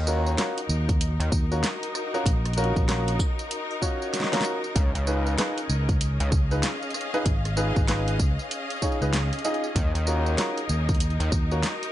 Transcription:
Already playing: D#2 D#4
0.07 C#4 F4 F#4 A#4, tambourine
0.23 F#4, tambourine
0.38 C#4 F4 F#4 A#4, snare, closed hi-hat, tambourine
0.57 A#4, closed hi-hat, tambourine
0.69 D#2, tambourine
0.89 kick, closed hi-hat, tambourine
1.01 closed hi-hat, tambourine
1.20 D#2, closed hi-hat, tambourine
1.32 D#2, kick, tambourine
1.51 C#4 F4 F#4 A#4, tambourine
1.64 snare, closed hi-hat, tambourine
1.83 closed hi-hat, tambourine
1.95 cross-stick, tambourine
2.14 C#4 F4 F#4 A#4, tambourine
2.26 A#1, kick, closed hi-hat, tambourine
2.45 cross-stick, closed hi-hat, tambourine
2.53 C#4 F4 F#4 A#4, closed hi-hat
2.58 tambourine
2.64 closed hi-hat
2.76 A#1, kick, tambourine
2.88 C#4 F4 F#4 A#4, snare, closed hi-hat, tambourine
3.08 closed hi-hat, tambourine
3.19 kick, tambourine
3.39 closed hi-hat, tambourine
3.51 closed hi-hat, tambourine
3.71 tambourine
3.82 C#4 F4 F#4 C#5, kick, tambourine
4.02 tambourine
4.14 snare, closed hi-hat, tambourine
4.20 snare
4.24 snare
4.32 C#4 F4 F#4 A#4, snare, closed hi-hat, tambourine
4.41 snare, tambourine
4.64 tambourine
4.75 C#2 C#4, kick, closed hi-hat, tambourine
4.95 C#2, closed hi-hat, tambourine
5.07 D#4 F4 G#4 B4, tambourine
5.26 tambourine
5.32 G#4
5.38 D#4 F4 G#4 B4, snare, closed hi-hat, tambourine
5.58 closed hi-hat, tambourine
5.70 C#2, tambourine
5.89 D#5, kick, closed hi-hat, tambourine
6.01 closed hi-hat, tambourine
6.20 C#2, closed hi-hat, tambourine
6.32 C#2, kick, tambourine
6.39 F5
6.51 D#4 F4 G#4 B4, tambourine
6.63 snare, closed hi-hat, tambourine
6.83 closed hi-hat, tambourine
6.90 cross-stick, closed hi-hat, tambourine
7.01 closed hi-hat
7.14 D#4 F4 G#4 B4, tambourine
7.26 G#1, kick, closed hi-hat, tambourine
7.45 cross-stick, closed hi-hat, tambourine
7.57 D#4 F4 G#4 B4, cross-stick, tambourine
7.64 cross-stick
7.67 cross-stick
7.76 G#1, kick, tambourine
7.88 D#4 F4 G#4 B4, snare, closed hi-hat, tambourine
8.08 closed hi-hat, tambourine
8.19 C#2, kick, tambourine
8.39 tambourine
8.51 closed hi-hat, tambourine
8.70 closed hi-hat, tambourine
8.76 tambourine
8.82 D#4 F4 G#4 C#5, kick, tambourine
8.92 tambourine
9.01 C#2 D#4 F4 G#4 B4, tambourine
9.13 snare, closed hi-hat, tambourine
9.33 closed hi-hat, tambourine
9.39 closed hi-hat
9.45 D#4 F4 G#4 D#5, closed hi-hat, tambourine
9.54 closed hi-hat
9.64 tambourine
9.76 D#2 D#4, kick, closed hi-hat, tambourine
9.95 D#2 A#4, closed hi-hat, tambourine
10.07 C#4 F4 F#4 A#4, tambourine
10.26 tambourine
10.38 C#4 F4 F#4 A#4, snare, closed hi-hat, tambourine
10.58 closed hi-hat, tambourine
10.69 D#2, tambourine
10.89 kick, closed hi-hat, tambourine
10.95 closed hi-hat
11.00 closed hi-hat, tambourine
11.10 closed hi-hat
11.20 D#2, closed hi-hat, tambourine
11.30 D#2 F#4, kick, tambourine
11.51 C#4 F4 F#4 A#4, tambourine
11.63 snare, closed hi-hat, tambourine
11.83 closed hi-hat, tambourine

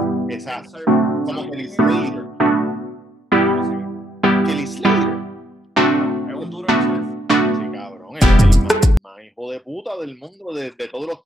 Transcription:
Already playing: G3 B3 E4 G4
0.87 A3 C4 D4 F#4
1.79 A3 B3 D4 F#4
2.40 A3 B3 D4 F#4
3.32 G3 B3 E4 G4
4.23 G3 B3 E4 G4
4.85 G3 B3 E4 G4
5.76 A3 C4 D4 F#4
6.68 A3 B3 D4 F#4
7.30 A3 B3 D4 F#4
8.22 E1 G3 B3 E4 G4, kick, shaker
8.39 mid tom, shaker
8.52 shaker
8.70 cross-stick, shaker
8.83 kick, shaker

